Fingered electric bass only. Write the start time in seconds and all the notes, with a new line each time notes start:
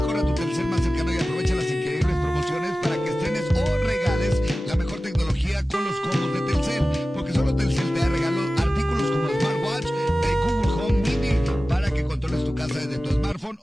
0.23 C2
0.64 muted fingered electric bass stroke
0.79 B1
2.02 D2
3.26 muted fingered electric bass stroke
3.51 F2
3.67 G1
4.07 A1
5.31 C2
6.54 muted fingered electric bass stroke
6.80 D2
7.21 muted fingered electric bass stroke
7.36 C2
8.59 C#2
9.83 muted fingered electric bass stroke
10.09 E2
10.24 F#1
10.65 muted fingered electric bass stroke
10.90 G#1
11.32 A#1
11.48 C2
11.88 B1
12.97 muted fingered electric bass stroke
13.11 A1